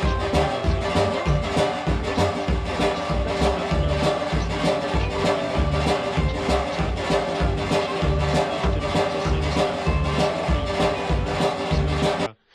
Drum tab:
HH |----p-------p---|----p-------p---|----p-------p---|----p-------p---|
SD |o-o-o-o-o-ooo-o-|o-ooo-o-o-o-o-o-|o-ooo-ooo-ooo-oo|o-ooo-ooo-ooo-oo|
BD |o-------o-------|o-------o-------|o-------o-------|o-------o-------|

HH |----p-------p---|----p-------p---|----p-------p---|----p-------p---|
SD |o-ooo-ooo-ooo-oo|o-ooo-ooo-ooo-oo|o-ooo-ooo-ooo-oo|o-ooo-ooo-ooo-oo|
BD |o-------o-------|o-------o-------|o-------o-------|o-------o-------|

HH |----p-------p---|----p-------p---|
SD |o-ooo-ooo-ooo-oo|o-ooo-ooo-ooo-o-|
BD |o-------o-------|o-------o-------|